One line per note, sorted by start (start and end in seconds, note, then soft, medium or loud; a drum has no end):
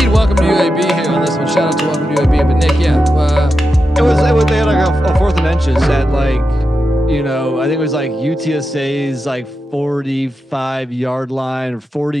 0.00 0.43 C2 medium
0.00 0.41 E3 medium
0.00 0.43 G3 medium
0.00 0.43 C4 medium
0.00 0.47 C4 medium
0.00 2.20 E4 medium
0.00 0.41 B4 loud
0.00 0.47 B4 medium
0.00 finger snap loud
0.15 kick loud
0.15 closed hi-hat soft
0.37 1.07 E3 medium
0.37 closed hi-hat medium
0.37 low woodblock medium
0.45 2.22 G#3 medium
0.45 1.10 D4 medium
0.45 2.22 D4 medium
0.45 2.22 B4 medium
0.49 1.12 G#4 medium
0.60 low woodblock medium
0.82 closed hi-hat medium
0.90 finger snap loud
0.90 low woodblock medium
1.04 closed hi-hat soft
1.09 2.20 E3 medium
1.13 2.23 D4 medium
1.13 2.24 G#4 medium
1.27 closed hi-hat medium
1.49 closed hi-hat soft
1.57 low woodblock medium
1.72 closed hi-hat medium
1.79 finger snap loud
1.94 closed hi-hat soft
2.17 closed hi-hat medium
2.17 low woodblock medium
2.21 5.81 D2 medium
2.21 2.86 D3 medium
2.21 2.90 C4 medium
2.21 5.79 D4 medium
2.21 5.79 A4 medium
2.21 5.79 C5 medium
2.21 5.79 F#5 medium
2.21 kick loud
2.29 2.92 F#4 medium
2.39 low woodblock medium
2.62 closed hi-hat medium
2.69 finger snap loud
2.69 low woodblock medium
2.84 closed hi-hat soft
2.88 3.98 D3 medium
2.92 4.02 C4 medium
2.92 4.04 F#4 medium
3.06 closed hi-hat medium
3.29 closed hi-hat soft
3.36 low woodblock medium
3.51 closed hi-hat medium
3.59 finger snap loud
3.73 kick loud
3.73 closed hi-hat soft
3.96 4.65 D3 medium
3.96 closed hi-hat medium
3.96 low woodblock medium
4.03 4.68 C4 medium
4.07 4.71 F#4 medium
4.18 low woodblock soft
4.41 closed hi-hat medium
4.48 finger snap loud
4.63 5.79 D3 medium
4.63 closed hi-hat soft
4.71 5.81 C4 medium
4.71 5.83 F#4 medium
4.86 closed hi-hat medium
5.08 closed hi-hat soft
5.15 kick loud
5.15 low woodblock medium
5.30 closed hi-hat medium
5.38 finger snap loud
5.53 closed hi-hat soft
5.76 10.52 C3 medium
5.76 closed hi-hat soft
5.76 low woodblock medium
5.81 7.12 A1 medium
5.81 10.58 A3 medium
5.81 10.16 E4 medium
5.81 10.16 A4 medium
5.81 10.16 C5 medium
5.81 10.16 G5 medium
5.81 snare medium
5.81 clap medium
5.81 floor tom medium
5.89 10.64 G4 medium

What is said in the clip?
need Welcome to UAB here on this one. Shout out to Welcome to UAB. But Nick, yeah, uh, It was it was they had like a, a fourth and inches at like you know I think it was like UTSA's like forty five yard line or forty